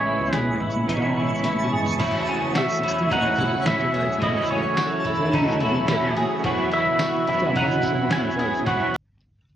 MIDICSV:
0, 0, Header, 1, 8, 480
1, 0, Start_track
1, 0, Tempo, 555556
1, 1726, Time_signature, 4, 2, 24, 8
1, 7744, End_track
2, 0, Start_track
2, 0, Title_t, "Synth texture"
2, 0, Program_c, 0, 99
2, 37, Note_on_c, 0, 85, 72
2, 762, Note_on_c, 0, 81, 79
2, 925, Note_off_c, 0, 85, 0
2, 936, Note_on_c, 0, 85, 54
2, 1098, Note_on_c, 0, 87, 61
2, 1766, Note_off_c, 0, 81, 0
2, 1912, Note_off_c, 0, 85, 0
2, 2053, Note_off_c, 0, 87, 0
2, 2219, Note_on_c, 0, 73, 69
2, 2380, Note_on_c, 0, 76, 58
2, 2535, Note_on_c, 0, 78, 58
2, 3214, Note_off_c, 0, 73, 0
2, 3355, Note_off_c, 0, 76, 0
2, 3492, Note_off_c, 0, 78, 0
2, 3653, Note_on_c, 0, 69, 96
2, 4651, Note_off_c, 0, 69, 0
2, 5808, Note_on_c, 0, 61, 94
2, 6809, Note_off_c, 0, 61, 0
2, 7744, End_track
3, 0, Start_track
3, 0, Title_t, "Pedal steel guitar"
3, 0, Program_c, 1, 26
3, 0, Note_on_c, 1, 73, 75
3, 297, Note_off_c, 1, 73, 0
3, 297, Note_on_c, 1, 71, 75
3, 491, Note_off_c, 1, 71, 0
3, 2227, Note_on_c, 1, 76, 93
3, 2698, Note_off_c, 1, 76, 0
3, 2701, Note_on_c, 1, 78, 111
3, 3172, Note_off_c, 1, 78, 0
3, 3175, Note_on_c, 1, 76, 98
3, 3652, Note_off_c, 1, 76, 0
3, 3656, Note_on_c, 1, 75, 99
3, 3892, Note_on_c, 1, 73, 80
3, 3898, Note_off_c, 1, 75, 0
3, 5295, Note_off_c, 1, 73, 0
3, 5819, Note_on_c, 1, 76, 84
3, 6536, Note_off_c, 1, 76, 0
3, 6540, Note_on_c, 1, 78, 98
3, 7017, Note_off_c, 1, 78, 0
3, 7021, Note_on_c, 1, 80, 118
3, 7075, Note_off_c, 1, 80, 0
3, 7079, Note_on_c, 1, 78, 98
3, 7133, Note_off_c, 1, 78, 0
3, 7141, Note_on_c, 1, 80, 114
3, 7487, Note_off_c, 1, 80, 0
3, 7491, Note_on_c, 1, 78, 92
3, 7744, Note_off_c, 1, 78, 0
3, 7744, End_track
4, 0, Start_track
4, 0, Title_t, "Clean electric guitar"
4, 0, Program_c, 2, 27
4, 48, Note_on_c, 2, 64, 72
4, 282, Note_off_c, 2, 64, 0
4, 286, Note_on_c, 2, 68, 76
4, 521, Note_off_c, 2, 68, 0
4, 525, Note_on_c, 2, 64, 62
4, 764, Note_on_c, 2, 63, 80
4, 766, Note_off_c, 2, 64, 0
4, 1005, Note_off_c, 2, 63, 0
4, 1005, Note_on_c, 2, 64, 66
4, 1234, Note_off_c, 2, 64, 0
4, 1245, Note_on_c, 2, 64, 74
4, 1482, Note_off_c, 2, 64, 0
4, 1486, Note_on_c, 2, 68, 61
4, 1722, Note_off_c, 2, 68, 0
4, 1726, Note_on_c, 2, 64, 92
4, 1966, Note_off_c, 2, 64, 0
4, 1967, Note_on_c, 2, 61, 81
4, 2206, Note_on_c, 2, 66, 88
4, 2207, Note_off_c, 2, 61, 0
4, 2440, Note_off_c, 2, 66, 0
4, 2443, Note_on_c, 2, 64, 73
4, 2685, Note_off_c, 2, 64, 0
4, 2685, Note_on_c, 2, 63, 86
4, 2925, Note_off_c, 2, 63, 0
4, 2927, Note_on_c, 2, 64, 78
4, 3158, Note_off_c, 2, 64, 0
4, 3169, Note_on_c, 2, 64, 89
4, 3406, Note_off_c, 2, 64, 0
4, 3409, Note_on_c, 2, 68, 74
4, 3644, Note_off_c, 2, 68, 0
4, 3647, Note_on_c, 2, 64, 93
4, 3887, Note_off_c, 2, 64, 0
4, 3893, Note_on_c, 2, 61, 80
4, 4130, Note_off_c, 2, 61, 0
4, 4132, Note_on_c, 2, 66, 92
4, 4364, Note_off_c, 2, 66, 0
4, 4367, Note_on_c, 2, 64, 78
4, 4607, Note_off_c, 2, 64, 0
4, 4609, Note_on_c, 2, 63, 93
4, 4847, Note_on_c, 2, 64, 78
4, 4848, Note_off_c, 2, 63, 0
4, 5078, Note_off_c, 2, 64, 0
4, 5089, Note_on_c, 2, 64, 91
4, 5323, Note_off_c, 2, 64, 0
4, 5326, Note_on_c, 2, 68, 78
4, 5566, Note_off_c, 2, 68, 0
4, 5571, Note_on_c, 2, 66, 100
4, 5809, Note_off_c, 2, 66, 0
4, 5813, Note_on_c, 2, 64, 81
4, 6045, Note_off_c, 2, 64, 0
4, 6048, Note_on_c, 2, 66, 93
4, 6287, Note_off_c, 2, 66, 0
4, 6291, Note_on_c, 2, 64, 77
4, 6528, Note_off_c, 2, 64, 0
4, 6530, Note_on_c, 2, 63, 93
4, 6768, Note_off_c, 2, 63, 0
4, 6770, Note_on_c, 2, 64, 75
4, 7002, Note_off_c, 2, 64, 0
4, 7012, Note_on_c, 2, 64, 82
4, 7242, Note_off_c, 2, 64, 0
4, 7246, Note_on_c, 2, 68, 77
4, 7485, Note_off_c, 2, 68, 0
4, 7488, Note_on_c, 2, 66, 98
4, 7727, Note_off_c, 2, 66, 0
4, 7744, End_track
5, 0, Start_track
5, 0, Title_t, "Clean electric guitar"
5, 0, Program_c, 3, 27
5, 0, Note_on_c, 3, 45, 71
5, 0, Note_on_c, 3, 52, 67
5, 0, Note_on_c, 3, 56, 69
5, 0, Note_on_c, 3, 61, 73
5, 0, Note_on_c, 3, 64, 67
5, 741, Note_off_c, 3, 45, 0
5, 752, Note_on_c, 3, 45, 72
5, 766, Note_off_c, 3, 52, 0
5, 770, Note_on_c, 3, 52, 79
5, 774, Note_off_c, 3, 56, 0
5, 783, Note_on_c, 3, 56, 83
5, 794, Note_off_c, 3, 61, 0
5, 798, Note_on_c, 3, 61, 85
5, 806, Note_off_c, 3, 64, 0
5, 810, Note_on_c, 3, 64, 86
5, 1715, Note_off_c, 3, 52, 0
5, 1718, Note_on_c, 3, 52, 89
5, 1719, Note_off_c, 3, 45, 0
5, 1725, Note_off_c, 3, 56, 0
5, 1728, Note_on_c, 3, 57, 90
5, 1736, Note_off_c, 3, 61, 0
5, 1739, Note_on_c, 3, 61, 88
5, 1743, Note_off_c, 3, 64, 0
5, 1746, Note_on_c, 3, 66, 105
5, 2430, Note_off_c, 3, 66, 0
5, 2434, Note_on_c, 3, 66, 55
5, 2444, Note_off_c, 3, 61, 0
5, 2447, Note_off_c, 3, 57, 0
5, 2454, Note_on_c, 3, 61, 47
5, 2460, Note_off_c, 3, 52, 0
5, 2473, Note_on_c, 3, 57, 42
5, 2669, Note_on_c, 3, 52, 60
5, 2674, Note_off_c, 3, 57, 0
5, 2680, Note_off_c, 3, 66, 0
5, 2685, Note_on_c, 3, 57, 67
5, 2686, Note_off_c, 3, 61, 0
5, 2696, Note_on_c, 3, 61, 61
5, 2706, Note_on_c, 3, 66, 64
5, 3155, Note_off_c, 3, 52, 0
5, 3158, Note_on_c, 3, 52, 67
5, 3160, Note_off_c, 3, 57, 0
5, 3170, Note_on_c, 3, 57, 68
5, 3171, Note_off_c, 3, 61, 0
5, 3184, Note_off_c, 3, 66, 0
5, 3186, Note_on_c, 3, 61, 68
5, 3197, Note_on_c, 3, 66, 74
5, 3625, Note_off_c, 3, 52, 0
5, 3628, Note_on_c, 3, 52, 84
5, 3643, Note_off_c, 3, 57, 0
5, 3654, Note_on_c, 3, 57, 89
5, 3656, Note_off_c, 3, 61, 0
5, 3673, Note_on_c, 3, 61, 82
5, 3686, Note_off_c, 3, 66, 0
5, 3689, Note_on_c, 3, 66, 83
5, 4587, Note_off_c, 3, 52, 0
5, 4591, Note_on_c, 3, 52, 71
5, 4597, Note_off_c, 3, 57, 0
5, 4607, Note_on_c, 3, 57, 71
5, 4609, Note_off_c, 3, 61, 0
5, 4620, Note_on_c, 3, 61, 73
5, 4627, Note_off_c, 3, 66, 0
5, 4630, Note_on_c, 3, 66, 83
5, 5073, Note_off_c, 3, 52, 0
5, 5076, Note_on_c, 3, 52, 73
5, 5081, Note_off_c, 3, 57, 0
5, 5091, Note_on_c, 3, 57, 73
5, 5093, Note_off_c, 3, 61, 0
5, 5102, Note_off_c, 3, 66, 0
5, 5104, Note_on_c, 3, 61, 82
5, 5115, Note_on_c, 3, 66, 78
5, 5555, Note_off_c, 3, 52, 0
5, 5558, Note_on_c, 3, 52, 87
5, 5566, Note_off_c, 3, 57, 0
5, 5570, Note_on_c, 3, 54, 91
5, 5574, Note_off_c, 3, 61, 0
5, 5577, Note_on_c, 3, 59, 98
5, 5583, Note_off_c, 3, 66, 0
5, 5586, Note_on_c, 3, 64, 110
5, 6274, Note_off_c, 3, 64, 0
5, 6278, Note_on_c, 3, 64, 56
5, 6288, Note_off_c, 3, 54, 0
5, 6296, Note_off_c, 3, 59, 0
5, 6299, Note_on_c, 3, 59, 49
5, 6318, Note_on_c, 3, 54, 45
5, 6344, Note_off_c, 3, 52, 0
5, 6517, Note_on_c, 3, 52, 62
5, 6522, Note_off_c, 3, 64, 0
5, 6523, Note_off_c, 3, 54, 0
5, 6533, Note_off_c, 3, 59, 0
5, 6534, Note_on_c, 3, 54, 67
5, 6545, Note_on_c, 3, 59, 70
5, 6556, Note_on_c, 3, 64, 69
5, 6992, Note_off_c, 3, 52, 0
5, 6996, Note_on_c, 3, 52, 62
5, 6999, Note_off_c, 3, 54, 0
5, 7009, Note_on_c, 3, 54, 69
5, 7017, Note_off_c, 3, 59, 0
5, 7021, Note_on_c, 3, 59, 72
5, 7029, Note_off_c, 3, 64, 0
5, 7032, Note_on_c, 3, 64, 67
5, 7477, Note_off_c, 3, 52, 0
5, 7480, Note_on_c, 3, 52, 84
5, 7481, Note_off_c, 3, 54, 0
5, 7491, Note_on_c, 3, 54, 80
5, 7495, Note_off_c, 3, 59, 0
5, 7499, Note_on_c, 3, 59, 92
5, 7503, Note_off_c, 3, 64, 0
5, 7507, Note_on_c, 3, 64, 84
5, 7744, Note_off_c, 3, 52, 0
5, 7744, Note_off_c, 3, 54, 0
5, 7744, Note_off_c, 3, 59, 0
5, 7744, Note_off_c, 3, 64, 0
5, 7744, End_track
6, 0, Start_track
6, 0, Title_t, "Analog synth pad"
6, 0, Program_c, 4, 89
6, 0, Note_on_c, 4, 49, 76
6, 0, Note_on_c, 4, 52, 66
6, 0, Note_on_c, 4, 56, 66
6, 0, Note_on_c, 4, 59, 70
6, 0, Note_on_c, 4, 64, 84
6, 1689, Note_off_c, 4, 52, 0
6, 1689, Note_off_c, 4, 64, 0
6, 1690, Note_off_c, 4, 49, 0
6, 1693, Note_off_c, 4, 56, 0
6, 1703, Note_off_c, 4, 59, 0
6, 1718, Note_on_c, 4, 54, 77
6, 1720, Note_on_c, 4, 49, 84
6, 1721, Note_on_c, 4, 52, 74
6, 1721, Note_on_c, 4, 57, 78
6, 1721, Note_on_c, 4, 64, 88
6, 5529, Note_off_c, 4, 49, 0
6, 5529, Note_off_c, 4, 57, 0
6, 5529, Note_off_c, 4, 64, 0
6, 5562, Note_on_c, 4, 64, 76
6, 5563, Note_on_c, 4, 66, 96
6, 5564, Note_on_c, 4, 47, 85
6, 7744, Note_off_c, 4, 47, 0
6, 7744, Note_off_c, 4, 52, 0
6, 7744, Note_off_c, 4, 54, 0
6, 7744, Note_off_c, 4, 64, 0
6, 7744, Note_off_c, 4, 66, 0
6, 7744, End_track
7, 0, Start_track
7, 0, Title_t, "Analog synth bass"
7, 0, Program_c, 5, 38
7, 0, Note_on_c, 5, 33, 102
7, 148, Note_off_c, 5, 33, 0
7, 164, Note_on_c, 5, 37, 89
7, 507, Note_off_c, 5, 37, 0
7, 523, Note_on_c, 5, 33, 84
7, 752, Note_off_c, 5, 33, 0
7, 765, Note_on_c, 5, 33, 94
7, 1451, Note_off_c, 5, 33, 0
7, 1725, Note_on_c, 5, 28, 114
7, 2068, Note_off_c, 5, 28, 0
7, 2085, Note_on_c, 5, 30, 89
7, 2427, Note_off_c, 5, 30, 0
7, 2442, Note_on_c, 5, 28, 100
7, 2672, Note_off_c, 5, 28, 0
7, 2685, Note_on_c, 5, 28, 116
7, 3611, Note_off_c, 5, 28, 0
7, 3644, Note_on_c, 5, 28, 107
7, 3987, Note_off_c, 5, 28, 0
7, 4006, Note_on_c, 5, 30, 93
7, 4348, Note_off_c, 5, 30, 0
7, 4363, Note_on_c, 5, 28, 98
7, 4593, Note_off_c, 5, 28, 0
7, 4604, Note_on_c, 5, 28, 119
7, 5291, Note_off_c, 5, 28, 0
7, 5566, Note_on_c, 5, 28, 123
7, 5908, Note_off_c, 5, 28, 0
7, 5926, Note_on_c, 5, 30, 94
7, 6268, Note_off_c, 5, 30, 0
7, 6285, Note_on_c, 5, 28, 92
7, 6514, Note_off_c, 5, 28, 0
7, 6526, Note_on_c, 5, 28, 115
7, 7451, Note_off_c, 5, 28, 0
7, 7485, Note_on_c, 5, 28, 115
7, 7744, Note_off_c, 5, 28, 0
7, 7744, End_track
8, 0, Start_track
8, 0, Title_t, "Drums"
8, 283, Note_on_c, 9, 38, 104
8, 287, Note_on_c, 9, 42, 72
8, 369, Note_off_c, 9, 38, 0
8, 374, Note_off_c, 9, 42, 0
8, 523, Note_on_c, 9, 36, 78
8, 609, Note_off_c, 9, 36, 0
8, 765, Note_on_c, 9, 36, 79
8, 770, Note_on_c, 9, 42, 67
8, 851, Note_off_c, 9, 36, 0
8, 856, Note_off_c, 9, 42, 0
8, 1243, Note_on_c, 9, 38, 47
8, 1243, Note_on_c, 9, 42, 68
8, 1330, Note_off_c, 9, 38, 0
8, 1330, Note_off_c, 9, 42, 0
8, 1486, Note_on_c, 9, 45, 79
8, 1573, Note_off_c, 9, 45, 0
8, 1609, Note_on_c, 9, 43, 76
8, 1695, Note_off_c, 9, 43, 0
8, 1724, Note_on_c, 9, 49, 103
8, 1725, Note_on_c, 9, 51, 56
8, 1726, Note_on_c, 9, 36, 120
8, 1811, Note_off_c, 9, 49, 0
8, 1811, Note_off_c, 9, 51, 0
8, 1812, Note_off_c, 9, 36, 0
8, 1963, Note_on_c, 9, 51, 36
8, 2049, Note_off_c, 9, 51, 0
8, 2205, Note_on_c, 9, 38, 115
8, 2207, Note_on_c, 9, 54, 64
8, 2210, Note_on_c, 9, 51, 70
8, 2292, Note_off_c, 9, 38, 0
8, 2293, Note_off_c, 9, 54, 0
8, 2296, Note_off_c, 9, 51, 0
8, 2448, Note_on_c, 9, 51, 42
8, 2535, Note_off_c, 9, 51, 0
8, 2685, Note_on_c, 9, 36, 96
8, 2691, Note_on_c, 9, 51, 62
8, 2772, Note_off_c, 9, 36, 0
8, 2777, Note_off_c, 9, 51, 0
8, 2923, Note_on_c, 9, 36, 101
8, 2923, Note_on_c, 9, 51, 40
8, 3010, Note_off_c, 9, 36, 0
8, 3010, Note_off_c, 9, 51, 0
8, 3162, Note_on_c, 9, 38, 111
8, 3162, Note_on_c, 9, 51, 66
8, 3164, Note_on_c, 9, 54, 65
8, 3248, Note_off_c, 9, 38, 0
8, 3248, Note_off_c, 9, 51, 0
8, 3251, Note_off_c, 9, 54, 0
8, 3405, Note_on_c, 9, 51, 45
8, 3491, Note_off_c, 9, 51, 0
8, 3643, Note_on_c, 9, 51, 62
8, 3644, Note_on_c, 9, 36, 122
8, 3730, Note_off_c, 9, 36, 0
8, 3730, Note_off_c, 9, 51, 0
8, 3877, Note_on_c, 9, 51, 37
8, 3964, Note_off_c, 9, 51, 0
8, 4123, Note_on_c, 9, 38, 113
8, 4124, Note_on_c, 9, 54, 65
8, 4127, Note_on_c, 9, 51, 68
8, 4209, Note_off_c, 9, 38, 0
8, 4211, Note_off_c, 9, 54, 0
8, 4213, Note_off_c, 9, 51, 0
8, 4362, Note_on_c, 9, 36, 100
8, 4362, Note_on_c, 9, 51, 43
8, 4448, Note_off_c, 9, 51, 0
8, 4449, Note_off_c, 9, 36, 0
8, 4604, Note_on_c, 9, 36, 96
8, 4608, Note_on_c, 9, 51, 64
8, 4691, Note_off_c, 9, 36, 0
8, 4695, Note_off_c, 9, 51, 0
8, 4841, Note_on_c, 9, 51, 39
8, 4928, Note_off_c, 9, 51, 0
8, 5082, Note_on_c, 9, 38, 118
8, 5082, Note_on_c, 9, 51, 68
8, 5084, Note_on_c, 9, 54, 63
8, 5168, Note_off_c, 9, 38, 0
8, 5168, Note_off_c, 9, 51, 0
8, 5171, Note_off_c, 9, 54, 0
8, 5327, Note_on_c, 9, 51, 47
8, 5413, Note_off_c, 9, 51, 0
8, 5564, Note_on_c, 9, 51, 63
8, 5565, Note_on_c, 9, 36, 118
8, 5650, Note_off_c, 9, 51, 0
8, 5652, Note_off_c, 9, 36, 0
8, 5801, Note_on_c, 9, 51, 38
8, 5888, Note_off_c, 9, 51, 0
8, 6041, Note_on_c, 9, 38, 119
8, 6043, Note_on_c, 9, 54, 67
8, 6045, Note_on_c, 9, 51, 71
8, 6128, Note_off_c, 9, 38, 0
8, 6129, Note_off_c, 9, 54, 0
8, 6132, Note_off_c, 9, 51, 0
8, 6284, Note_on_c, 9, 51, 44
8, 6371, Note_off_c, 9, 51, 0
8, 6525, Note_on_c, 9, 36, 92
8, 6529, Note_on_c, 9, 51, 66
8, 6612, Note_off_c, 9, 36, 0
8, 6615, Note_off_c, 9, 51, 0
8, 6764, Note_on_c, 9, 36, 104
8, 6765, Note_on_c, 9, 51, 41
8, 6850, Note_off_c, 9, 36, 0
8, 6851, Note_off_c, 9, 51, 0
8, 7005, Note_on_c, 9, 38, 117
8, 7005, Note_on_c, 9, 51, 66
8, 7007, Note_on_c, 9, 54, 64
8, 7091, Note_off_c, 9, 38, 0
8, 7091, Note_off_c, 9, 51, 0
8, 7094, Note_off_c, 9, 54, 0
8, 7251, Note_on_c, 9, 51, 48
8, 7337, Note_off_c, 9, 51, 0
8, 7486, Note_on_c, 9, 36, 122
8, 7486, Note_on_c, 9, 51, 59
8, 7572, Note_off_c, 9, 36, 0
8, 7572, Note_off_c, 9, 51, 0
8, 7744, End_track
0, 0, End_of_file